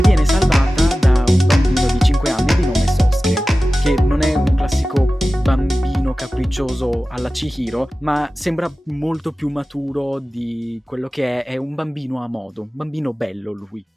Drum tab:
HH |xxoxx-oxxxoxxxox|xxoxxxoxxxoxoxox|--o---o---o---o-|--o---o---o-o-o-|
CP |----x-------x---|----x-------x---|----------------|----------------|
BD |o---o---o---o---|o---o---o---o---|o---o---o---o---|o---o---o---o---|

HH |--o---o---o---o-|--o---o---o-o-o-|
CP |----------------|----------------|
BD |o---o---o---o---|o---o---o---o---|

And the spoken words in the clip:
viene salvata da un bambino di 5 anni di nome Sosuke, che non è un classico bambino capriccioso alla Chihiro, ma sembra molto più maturo di quello che è, è un bambino a modo, un bambino bello lui.